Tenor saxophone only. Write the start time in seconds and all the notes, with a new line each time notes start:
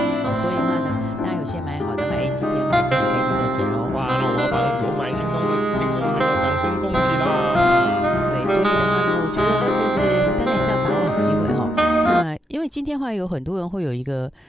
Already playing: D4
0.24 C4
1.98 D4
2.42 D#4
2.73 F4
2.91 C4
4.08 C4
4.38 D4
4.51 A#3
5.02 G#3
6.01 A#3
6.20 C4
6.94 C4
7.26 D#4
7.56 F4
8.03 D#4
8.48 G3
8.65 G#3
9.38 G#3
9.62 B3
9.68 C4
9.97 D4
10.47 C4
10.90 D4
11.08 D#4
11.78 D#4
12.06 F4